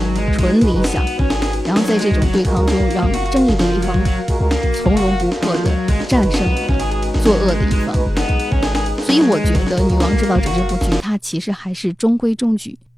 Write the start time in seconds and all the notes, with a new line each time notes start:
Already playing: G#1 F#3 G#3 D#4 F#4 B4
0.15 G#3, ride
0.28 kick
0.38 G#3, kick, ride
0.61 G#3 D#4 F#4 B4, kick, ride
0.74 F#1 G#3 D#4 F#4 B4
0.84 B3, snare, ride
0.96 B1, ride
1.07 ride
1.19 G#1 C#4, kick
1.30 G#4, snare, ride
1.42 G#4, snare, ride
1.53 ride
1.65 snare
1.76 F#3, snare, open hi-hat
1.88 snare
1.99 G#3, ride
2.11 B1
2.22 F#1 F#3 A#4 F5, kick, ride
2.33 snare
2.45 G#3 F4 F#4 A#4, kick, ride
2.56 C#2 G#3 F4 F#4 A#4, ride
2.68 A#3, snare, ride
2.80 A#1
2.91 ride
3.03 F#1 A#3, kick
3.14 F#4, ride
3.26 F#4, ride
3.36 ride
3.48 F#1, snare
3.59 F3, snare, ride
3.82 F#3, ride
3.94 kick
4.05 F#3, kick, ride
4.28 G#3 F4 F#4 A#4, kick, ride
4.40 C#2 G#3 F4 F#4 A#4
4.51 A#3, snare, ride
4.63 A#1, ride
4.74 ride
4.86 F#1 A#3, kick
4.97 F#4, ride
5.09 F#4
5.20 ride
5.32 snare
5.42 F3, snare, ride
5.54 snare
5.65 C#2 F#3, ride
5.88 G#1 G#3 D#4 F#4 B4, kick, ride
6.00 snare
6.11 G#3 D#4 F#4 B4, kick, ride
6.23 F#1 G#3 D#4 F#4 B4, ride
6.34 B3, snare, ride
6.46 B1
6.57 ride
6.69 G#1 C#4, kick
6.80 G#4, ride
6.91 G#4, ride
7.03 ride
7.14 G#1, snare
7.25 F#3, snare, ride
7.48 G#3, ride
7.60 kick
7.71 G#3 G#4, kick, ride
7.94 G#3 D#4 F#4 B4, kick, ride
8.06 F#1
8.17 B3, snare, ride
8.29 B1, ride
8.40 ride
8.52 G#1 C#4, kick
8.63 G#4, snare, ride
8.75 G#4, snare, ride
8.86 ride
8.98 snare
9.09 F#3, snare, open hi-hat
9.21 snare
9.32 G#3, ride
9.44 B1
9.55 F#1 F#3 F#4 A#4 F5, kick, ride
9.67 snare
9.78 G#3 F4 F#4 A#4, kick, ride
9.90 C#2 G#3 F4 F#4 A#4, ride
10.00 A#3, snare, ride
10.12 A#1
10.23 ride
10.35 F#1 A#3, kick
10.46 F#4, ride
10.58 F#4, ride
10.69 ride
10.81 F#1, snare
10.92 F3, snare, ride